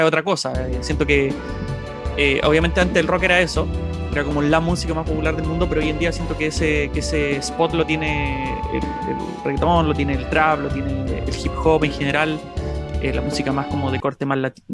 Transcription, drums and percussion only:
0.55 kick loud
0.55 closed hi-hat medium
0.55 muted conga medium
0.73 closed hi-hat medium
0.92 kick medium
0.92 closed hi-hat medium
0.92 muted conga soft
1.12 closed hi-hat soft
1.30 snare medium
1.30 closed hi-hat loud
1.30 high conga medium
1.49 closed hi-hat soft
1.68 closed hi-hat medium
1.68 low conga medium
1.86 closed hi-hat soft
2.05 kick medium
2.05 closed hi-hat medium
2.25 snare soft
2.25 closed hi-hat medium
2.43 closed hi-hat medium
2.43 muted conga soft
2.62 kick medium
2.62 closed hi-hat soft
2.80 snare loud
2.80 closed hi-hat medium
2.80 high conga medium
3.00 closed hi-hat soft
3.00 high conga medium
3.18 open hi-hat medium
3.37 closed hi-hat soft
3.56 kick loud
3.56 closed hi-hat medium
3.56 muted conga medium
3.74 closed hi-hat medium
3.93 closed hi-hat medium
3.93 muted conga soft
4.12 kick medium
4.12 closed hi-hat medium
4.31 snare loud
4.31 closed hi-hat loud
4.31 high conga medium
4.50 closed hi-hat soft
4.69 kick medium
4.69 closed hi-hat medium
4.69 low conga medium
4.88 closed hi-hat medium
5.06 kick medium
5.06 closed hi-hat medium
5.06 muted conga soft
5.25 closed hi-hat medium
5.44 kick medium
5.44 closed hi-hat medium
5.44 muted conga soft
5.63 closed hi-hat soft
5.81 snare loud
5.81 closed hi-hat medium
5.81 high conga medium
6.01 closed hi-hat soft
6.01 high conga medium
6.20 open hi-hat medium
6.38 closed hi-hat soft
6.56 kick loud
6.56 closed hi-hat medium
6.56 muted conga medium
6.75 closed hi-hat soft
6.94 kick medium
6.94 closed hi-hat medium
6.94 muted conga soft
7.14 closed hi-hat soft
7.31 snare loud
7.31 closed hi-hat loud
7.31 high conga medium
7.51 closed hi-hat soft
7.70 closed hi-hat medium
7.88 closed hi-hat soft
8.07 kick medium
8.07 closed hi-hat medium
8.26 closed hi-hat medium
8.44 closed hi-hat medium
8.44 muted conga soft
8.63 kick medium
8.63 closed hi-hat soft
8.82 snare medium
8.82 closed hi-hat medium
8.82 high conga medium
9.02 closed hi-hat soft
9.02 high conga medium
9.19 open hi-hat medium
9.39 closed hi-hat soft
9.57 kick medium
9.57 closed hi-hat medium
9.57 muted conga medium
9.76 closed hi-hat soft
9.94 closed hi-hat medium
9.94 muted conga soft
10.13 kick medium
10.13 closed hi-hat soft
10.32 snare medium
10.32 closed hi-hat medium
10.32 high conga medium
10.51 closed hi-hat soft
10.70 kick medium
10.70 snare soft
10.70 closed hi-hat medium
10.70 low conga medium
10.89 closed hi-hat soft
11.07 kick medium
11.07 closed hi-hat medium
11.07 muted conga soft
11.26 snare soft
11.26 closed hi-hat medium
11.45 kick medium
11.45 closed hi-hat medium
11.45 muted conga soft
11.63 closed hi-hat soft
11.82 snare loud
11.82 closed hi-hat medium
11.82 high conga medium
12.01 closed hi-hat soft
12.01 high conga medium
12.20 open hi-hat medium
12.39 closed hi-hat soft
12.57 kick loud
12.57 closed hi-hat medium
12.57 muted conga medium
12.75 closed hi-hat medium
12.94 kick medium
12.94 closed hi-hat medium
12.94 muted conga soft
13.14 closed hi-hat soft
13.32 snare medium
13.32 closed hi-hat medium
13.32 high conga medium
13.51 closed hi-hat soft
13.71 closed hi-hat medium
13.89 closed hi-hat soft

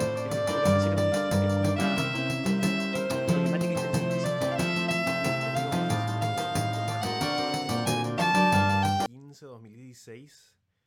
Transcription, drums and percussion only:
0.00 pandeiro medium
0.17 pandeiro soft
0.31 pandeiro medium
0.47 pandeiro medium
0.65 pandeiro medium
0.82 pandeiro soft
0.98 pandeiro medium
1.14 pandeiro medium
1.31 pandeiro medium
1.49 pandeiro soft
1.64 pandeiro medium
1.80 pandeiro medium
1.98 pandeiro medium
2.15 pandeiro soft
2.30 pandeiro medium
2.46 pandeiro medium
2.63 pandeiro medium
2.80 pandeiro soft
2.95 pandeiro medium
3.11 pandeiro medium
3.29 pandeiro medium
3.46 pandeiro soft
3.61 pandeiro medium
3.77 pandeiro medium
3.94 pandeiro medium
4.11 pandeiro soft
4.26 pandeiro medium
4.42 pandeiro medium
4.59 pandeiro medium
4.76 pandeiro soft
4.91 pandeiro medium
5.07 pandeiro medium
5.24 pandeiro medium
5.41 pandeiro soft
5.56 pandeiro medium
5.72 pandeiro medium
5.90 pandeiro medium
6.07 pandeiro soft
6.22 pandeiro medium
6.38 pandeiro medium
6.55 pandeiro medium
6.73 pandeiro soft
6.88 pandeiro medium
7.03 pandeiro medium
7.21 pandeiro medium
7.38 pandeiro soft
7.54 pandeiro medium
7.69 pandeiro medium
7.87 pandeiro medium
8.04 pandeiro soft
8.20 pandeiro medium
8.35 pandeiro medium
8.52 pandeiro medium
8.69 pandeiro soft
8.85 pandeiro medium
9.00 pandeiro medium

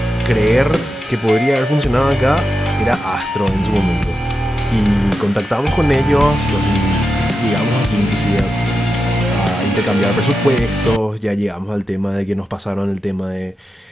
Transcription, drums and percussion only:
0.20 ride medium
0.47 ride medium
0.74 snare medium
0.74 ride medium
1.01 ride medium
1.29 ride medium
1.56 ride medium
1.83 kick loud
1.83 ride loud
2.11 ride medium
2.37 ride medium
2.66 ride medium
2.93 snare loud
2.93 ride medium
3.21 ride medium
3.47 kick medium
3.47 ride medium
3.76 ride medium
4.03 kick loud
4.03 ride medium
4.30 ride medium
4.58 ride medium
4.86 ride medium
5.12 snare loud
5.12 ride medium
5.39 ride medium
5.67 ride medium
5.94 ride medium
6.21 kick loud
6.21 ride loud
6.49 ride medium
6.75 ride medium
7.03 ride medium
7.30 snare loud
7.30 ride medium
7.57 ride medium
7.84 kick medium
7.84 ride medium
8.12 ride medium
8.38 kick loud
8.38 ride medium
8.66 ride medium
8.94 ride medium
9.21 ride medium
9.47 snare medium
9.47 ride medium
9.75 ride medium
10.03 ride medium
10.30 ride medium
10.57 kick loud
10.57 ride loud
10.86 ride medium

